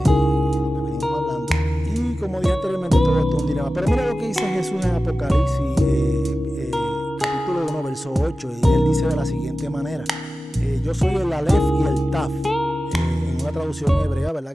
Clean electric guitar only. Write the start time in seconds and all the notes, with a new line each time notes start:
0.08 G#4
1.03 A#4
2.46 C#5
2.93 B4
3.59 A#4
3.88 G#4
4.36 F#4
5.32 C#5
6.73 A#4
7.21 G#4
8.65 A#4
11.03 F#4
11.51 G#4
12.45 A#4
13.89 C#5